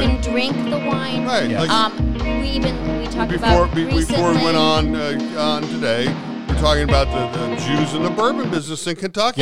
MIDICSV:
0, 0, Header, 1, 6, 480
1, 0, Start_track
1, 0, Key_signature, -3, "minor"
1, 0, Tempo, 857143
1, 31, Time_signature, 4, 2, 24, 8
1, 4806, End_track
2, 0, Start_track
2, 0, Title_t, "Synth drone"
2, 0, Program_c, 0, 95
2, 32, Note_on_c, 0, 55, 74
2, 32, Note_on_c, 0, 67, 76
2, 4806, Note_off_c, 0, 55, 0
2, 4806, Note_off_c, 0, 67, 0
2, 4806, End_track
3, 0, Start_track
3, 0, Title_t, "Clean electric guitar"
3, 0, Program_c, 1, 27
3, 22, Note_on_c, 1, 58, 88
3, 35, Note_on_c, 1, 60, 75
3, 48, Note_on_c, 1, 63, 91
3, 364, Note_off_c, 1, 58, 0
3, 370, Note_off_c, 1, 60, 0
3, 375, Note_on_c, 1, 58, 77
3, 377, Note_off_c, 1, 63, 0
3, 401, Note_on_c, 1, 60, 68
3, 429, Note_on_c, 1, 63, 88
3, 1192, Note_off_c, 1, 58, 0
3, 1205, Note_on_c, 1, 58, 73
3, 1206, Note_off_c, 1, 60, 0
3, 1220, Note_off_c, 1, 63, 0
3, 1231, Note_on_c, 1, 60, 69
3, 1258, Note_on_c, 1, 63, 86
3, 1911, Note_off_c, 1, 58, 0
3, 1924, Note_off_c, 1, 60, 0
3, 1936, Note_on_c, 1, 58, 82
3, 1938, Note_off_c, 1, 63, 0
3, 1950, Note_on_c, 1, 60, 73
3, 1964, Note_on_c, 1, 63, 87
3, 2043, Note_off_c, 1, 58, 0
3, 2050, Note_off_c, 1, 60, 0
3, 2056, Note_off_c, 1, 63, 0
3, 2294, Note_on_c, 1, 58, 85
3, 2322, Note_on_c, 1, 60, 81
3, 2349, Note_on_c, 1, 63, 92
3, 3832, Note_off_c, 1, 58, 0
3, 3846, Note_off_c, 1, 60, 0
3, 3857, Note_on_c, 1, 58, 81
3, 3859, Note_off_c, 1, 63, 0
3, 3870, Note_on_c, 1, 63, 80
3, 3884, Note_on_c, 1, 65, 97
3, 4201, Note_off_c, 1, 58, 0
3, 4207, Note_off_c, 1, 63, 0
3, 4212, Note_on_c, 1, 58, 76
3, 4215, Note_off_c, 1, 65, 0
3, 4238, Note_on_c, 1, 63, 68
3, 4265, Note_on_c, 1, 65, 86
3, 4806, Note_off_c, 1, 58, 0
3, 4806, Note_off_c, 1, 63, 0
3, 4806, Note_off_c, 1, 65, 0
3, 4806, End_track
4, 0, Start_track
4, 0, Title_t, "808-style bass"
4, 0, Program_c, 2, 38
4, 33, Note_on_c, 2, 36, 100
4, 144, Note_off_c, 2, 36, 0
4, 1234, Note_on_c, 2, 31, 100
4, 1345, Note_off_c, 2, 31, 0
4, 1363, Note_on_c, 2, 31, 80
4, 1932, Note_off_c, 2, 31, 0
4, 1950, Note_on_c, 2, 36, 98
4, 2063, Note_off_c, 2, 36, 0
4, 3633, Note_on_c, 2, 36, 82
4, 3845, Note_off_c, 2, 36, 0
4, 3870, Note_on_c, 2, 36, 96
4, 3983, Note_off_c, 2, 36, 0
4, 4806, End_track
5, 0, Start_track
5, 0, Title_t, "Darbuka"
5, 34, Note_on_c, 9, 63, 53
5, 90, Note_off_c, 9, 63, 0
5, 158, Note_on_c, 9, 63, 26
5, 214, Note_off_c, 9, 63, 0
5, 274, Note_on_c, 9, 63, 90
5, 330, Note_off_c, 9, 63, 0
5, 398, Note_on_c, 9, 63, 32
5, 454, Note_off_c, 9, 63, 0
5, 514, Note_on_c, 9, 63, 48
5, 570, Note_off_c, 9, 63, 0
5, 642, Note_on_c, 9, 63, 23
5, 698, Note_off_c, 9, 63, 0
5, 751, Note_on_c, 9, 63, 76
5, 807, Note_off_c, 9, 63, 0
5, 879, Note_on_c, 9, 63, 41
5, 935, Note_off_c, 9, 63, 0
5, 992, Note_on_c, 9, 63, 47
5, 1048, Note_off_c, 9, 63, 0
5, 1121, Note_on_c, 9, 63, 25
5, 1123, Note_on_c, 9, 64, 54
5, 1177, Note_off_c, 9, 63, 0
5, 1179, Note_off_c, 9, 64, 0
5, 1234, Note_on_c, 9, 63, 89
5, 1290, Note_off_c, 9, 63, 0
5, 1360, Note_on_c, 9, 63, 40
5, 1416, Note_off_c, 9, 63, 0
5, 1471, Note_on_c, 9, 63, 50
5, 1527, Note_off_c, 9, 63, 0
5, 1604, Note_on_c, 9, 63, 23
5, 1660, Note_off_c, 9, 63, 0
5, 1714, Note_on_c, 9, 63, 93
5, 1770, Note_off_c, 9, 63, 0
5, 1842, Note_on_c, 9, 63, 33
5, 1898, Note_off_c, 9, 63, 0
5, 1952, Note_on_c, 9, 63, 53
5, 1952, Note_on_c, 9, 64, 64
5, 2008, Note_off_c, 9, 63, 0
5, 2008, Note_off_c, 9, 64, 0
5, 2084, Note_on_c, 9, 63, 26
5, 2140, Note_off_c, 9, 63, 0
5, 2195, Note_on_c, 9, 63, 92
5, 2251, Note_off_c, 9, 63, 0
5, 2322, Note_on_c, 9, 64, 52
5, 2325, Note_on_c, 9, 63, 31
5, 2378, Note_off_c, 9, 64, 0
5, 2381, Note_off_c, 9, 63, 0
5, 2437, Note_on_c, 9, 63, 57
5, 2493, Note_off_c, 9, 63, 0
5, 2560, Note_on_c, 9, 63, 23
5, 2616, Note_off_c, 9, 63, 0
5, 2676, Note_on_c, 9, 63, 92
5, 2732, Note_off_c, 9, 63, 0
5, 2803, Note_on_c, 9, 63, 36
5, 2859, Note_off_c, 9, 63, 0
5, 2910, Note_on_c, 9, 63, 55
5, 2966, Note_off_c, 9, 63, 0
5, 3043, Note_on_c, 9, 63, 23
5, 3099, Note_off_c, 9, 63, 0
5, 3150, Note_on_c, 9, 63, 85
5, 3206, Note_off_c, 9, 63, 0
5, 3281, Note_on_c, 9, 63, 38
5, 3337, Note_off_c, 9, 63, 0
5, 3400, Note_on_c, 9, 63, 50
5, 3456, Note_off_c, 9, 63, 0
5, 3526, Note_on_c, 9, 63, 25
5, 3582, Note_off_c, 9, 63, 0
5, 3633, Note_on_c, 9, 63, 91
5, 3689, Note_off_c, 9, 63, 0
5, 3760, Note_on_c, 9, 63, 34
5, 3816, Note_off_c, 9, 63, 0
5, 3873, Note_on_c, 9, 63, 54
5, 3929, Note_off_c, 9, 63, 0
5, 4002, Note_on_c, 9, 63, 30
5, 4058, Note_off_c, 9, 63, 0
5, 4106, Note_on_c, 9, 63, 87
5, 4162, Note_off_c, 9, 63, 0
5, 4237, Note_on_c, 9, 63, 32
5, 4293, Note_off_c, 9, 63, 0
5, 4352, Note_on_c, 9, 63, 58
5, 4408, Note_off_c, 9, 63, 0
5, 4480, Note_on_c, 9, 63, 28
5, 4536, Note_off_c, 9, 63, 0
5, 4588, Note_on_c, 9, 63, 91
5, 4644, Note_off_c, 9, 63, 0
5, 4718, Note_on_c, 9, 63, 37
5, 4774, Note_off_c, 9, 63, 0
5, 4806, End_track
6, 0, Start_track
6, 0, Title_t, "Drums"
6, 32, Note_on_c, 9, 36, 102
6, 33, Note_on_c, 9, 51, 76
6, 88, Note_off_c, 9, 36, 0
6, 89, Note_off_c, 9, 51, 0
6, 275, Note_on_c, 9, 51, 64
6, 284, Note_on_c, 9, 38, 53
6, 331, Note_off_c, 9, 51, 0
6, 340, Note_off_c, 9, 38, 0
6, 410, Note_on_c, 9, 38, 34
6, 466, Note_off_c, 9, 38, 0
6, 509, Note_on_c, 9, 51, 81
6, 519, Note_on_c, 9, 38, 114
6, 565, Note_off_c, 9, 51, 0
6, 575, Note_off_c, 9, 38, 0
6, 647, Note_on_c, 9, 38, 37
6, 703, Note_off_c, 9, 38, 0
6, 750, Note_on_c, 9, 51, 64
6, 806, Note_off_c, 9, 51, 0
6, 886, Note_on_c, 9, 38, 54
6, 942, Note_off_c, 9, 38, 0
6, 986, Note_on_c, 9, 51, 82
6, 1042, Note_off_c, 9, 51, 0
6, 1116, Note_on_c, 9, 36, 95
6, 1172, Note_off_c, 9, 36, 0
6, 1226, Note_on_c, 9, 51, 65
6, 1282, Note_off_c, 9, 51, 0
6, 1467, Note_on_c, 9, 51, 79
6, 1476, Note_on_c, 9, 38, 108
6, 1523, Note_off_c, 9, 51, 0
6, 1532, Note_off_c, 9, 38, 0
6, 1604, Note_on_c, 9, 38, 38
6, 1660, Note_off_c, 9, 38, 0
6, 1710, Note_on_c, 9, 51, 63
6, 1766, Note_off_c, 9, 51, 0
6, 1845, Note_on_c, 9, 38, 43
6, 1901, Note_off_c, 9, 38, 0
6, 1949, Note_on_c, 9, 36, 104
6, 1949, Note_on_c, 9, 51, 80
6, 2005, Note_off_c, 9, 36, 0
6, 2005, Note_off_c, 9, 51, 0
6, 2087, Note_on_c, 9, 38, 37
6, 2143, Note_off_c, 9, 38, 0
6, 2188, Note_on_c, 9, 51, 65
6, 2189, Note_on_c, 9, 36, 94
6, 2244, Note_off_c, 9, 51, 0
6, 2245, Note_off_c, 9, 36, 0
6, 2326, Note_on_c, 9, 38, 45
6, 2382, Note_off_c, 9, 38, 0
6, 2428, Note_on_c, 9, 51, 82
6, 2438, Note_on_c, 9, 38, 117
6, 2484, Note_off_c, 9, 51, 0
6, 2494, Note_off_c, 9, 38, 0
6, 2669, Note_on_c, 9, 36, 88
6, 2669, Note_on_c, 9, 51, 66
6, 2725, Note_off_c, 9, 36, 0
6, 2725, Note_off_c, 9, 51, 0
6, 2909, Note_on_c, 9, 51, 81
6, 2965, Note_off_c, 9, 51, 0
6, 3150, Note_on_c, 9, 46, 76
6, 3206, Note_off_c, 9, 46, 0
6, 3278, Note_on_c, 9, 51, 39
6, 3334, Note_off_c, 9, 51, 0
6, 3389, Note_on_c, 9, 51, 81
6, 3399, Note_on_c, 9, 38, 104
6, 3445, Note_off_c, 9, 51, 0
6, 3455, Note_off_c, 9, 38, 0
6, 3633, Note_on_c, 9, 51, 62
6, 3642, Note_on_c, 9, 38, 49
6, 3689, Note_off_c, 9, 51, 0
6, 3698, Note_off_c, 9, 38, 0
6, 3760, Note_on_c, 9, 51, 40
6, 3816, Note_off_c, 9, 51, 0
6, 3869, Note_on_c, 9, 36, 106
6, 3869, Note_on_c, 9, 51, 83
6, 3925, Note_off_c, 9, 36, 0
6, 3925, Note_off_c, 9, 51, 0
6, 4108, Note_on_c, 9, 51, 65
6, 4117, Note_on_c, 9, 38, 55
6, 4164, Note_off_c, 9, 51, 0
6, 4173, Note_off_c, 9, 38, 0
6, 4246, Note_on_c, 9, 38, 37
6, 4302, Note_off_c, 9, 38, 0
6, 4348, Note_on_c, 9, 51, 77
6, 4357, Note_on_c, 9, 38, 107
6, 4404, Note_off_c, 9, 51, 0
6, 4413, Note_off_c, 9, 38, 0
6, 4487, Note_on_c, 9, 38, 38
6, 4543, Note_off_c, 9, 38, 0
6, 4588, Note_on_c, 9, 51, 63
6, 4644, Note_off_c, 9, 51, 0
6, 4727, Note_on_c, 9, 38, 52
6, 4783, Note_off_c, 9, 38, 0
6, 4806, End_track
0, 0, End_of_file